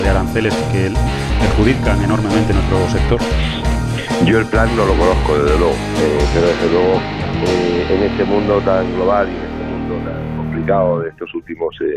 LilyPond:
<<
  \new Staff \with { instrumentName = "String machine" } { \time 4/4 \key ees \mixolydian \tempo 4 = 127 <ees' bes' ees'' g''>1~ | <ees' bes' ees'' g''>1 | <bes' ees'' g''>1 | <ees' aes' ees'' aes''>4. <g' bes' ees'' g''>2~ <g' bes' ees'' g''>8 |
<g' bes' ees'' g''>1~ | <g' bes' ees'' g''>1 | }
  \new Staff \with { instrumentName = "Upright piano" } { \time 4/4 \key ees \mixolydian <bes' ees'' g''>4 <bes' ees'' g''>4 <bes' ees'' g''>4 <bes' ees'' g''>4 | <bes' ees'' bes''>4 <bes' ees'' g''>4 <bes' ees'' g''>4 <bes' ees'' bes''>4 | <bes' ees'' f''>4 <bes' ees'' g''>4 <bes' ees'' g''>4 <bes' ees'' g''>4 | <aes' ees'' aes''>4 <aes' ees'' bes''>8 <bes' ees'' g''>4 r8 <bes' ees'' g''>4 |
<bes' ees'' g''>1~ | <bes' ees'' g''>1 | }
  \new Staff \with { instrumentName = "Distorted electric guitar" } { \clef bass \time 4/4 \key ees \mixolydian <ees, bes,>16 <ees, bes,>8 r8 <ees, bes,>8 r16 <ees, bes,>16 <des aes des'>8 <aes, ees aes>8 <des aes>16 <bes, f>16 <ees, bes,>16 | <ees, bes,>16 <ees, bes,>16 <ees, bes,>16 r16 <ees, bes,>8 <ges, des ges>8. <ees, bes,>16 <des aes>16 r8 <ees bes ees'>8 <ees, bes,>16 | <ees, bes,>16 <ees, bes,>8 r8 <ees, bes,>8 r16 <ees, bes,>16 <des aes des'>8 <aes, ees aes>8 <des aes>16 <bes, f>16 <ees, bes,>16 | <aes, ees aes>4. <des aes>16 <ges, des>16 <bes, f bes>8 <ees, bes, ees>8 <aes, ees aes>8 <ges, des>16 <a, fes>16 |
<ees, bes, ees>1~ | <ees, bes, ees>1 | }
  \new Staff \with { instrumentName = "Overdriven electric guitar" } { \clef bass \time 4/4 \key ees \mixolydian <ees, bes,>16 <ees, bes,>8 r8 <ees, bes,>8 r16 <ees, bes,>16 <des aes des'>8 <aes, ees aes>8 <des aes>16 <bes, f>16 <ees, bes,>16 | <ees, bes,>16 <ees, bes,>16 <ees, bes,>16 r16 <ees, bes,>8 <ges, des ges>8. <ees, bes,>16 <des aes>16 r8 <ees bes ees'>8 <ees, bes,>16 | <ees, bes,>16 <ees, bes,>8 r8 <ees, bes,>8 r16 <ees, bes,>16 <des aes des'>8 <aes, ees aes>8 <des aes>16 <bes, f>16 <ees, bes,>16 | <aes, ees aes>4. <des aes>16 <ges, des>16 <bes, f bes>8 <ees, bes, ees>8 <aes, ees aes>8 <ges, des>16 <a, fes>16 |
<ees, bes, ees g bes ees'>1~ | <ees, bes, ees g bes ees'>1 | }
  \new Staff \with { instrumentName = "Picked electric bass" } { \clef bass \time 4/4 \key ees \mixolydian ees,,16 ees,,8 r8 ees,,8 r16 ees,,16 des,8 aes,,8 des,16 bes,,16 ees,,16 | ees,,16 ees,,16 ees,,16 r16 ees,,8 ges,,8. ees,,16 des,16 r8 ees,8 ees,,16 | ees,,16 ees,,8 r8 ees,,8 r16 ees,,16 des,8 aes,,8 des,16 bes,,16 ees,,16 | aes,,4. des,16 ges,,16 bes,,8 ees,,8 aes,,8 ges,,16 a,,16 |
ees,,1~ | ees,,1 | }
  \new DrumStaff \with { instrumentName = "Drums" } \drummode { \time 4/4 <hho bd>8 hho8 <hho sn>8 hho8 <hho bd>8 hho16 bd16 <hho sn>16 bd16 hho8 | <hho bd>8 hho8 <hho sn>8 <hho bd>8 hho8 <hho bd>8 <hho sn>16 bd16 hho8 | <hho bd>8 <hho sn>8 <hho sn>8 hho8 <hho bd>8 hho16 bd16 <hho sn>16 bd16 hho8 | <hho bd>8 hho8 <hho sn>8 <cymc bd>8 sn16 sn8 tommh16 toml8 tomfh16 tomfh16 |
<cymc sn tomfh>4 r4 r4 r4 | r4 r4 r4 r4 | }
>>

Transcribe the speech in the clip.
de aranceles que perjudican enormemente nuestro sector? Yo el plan no lo conozco, desde luego, eh, pero desde luego en este mundo tan global y en este mundo tan complicado de estos últimos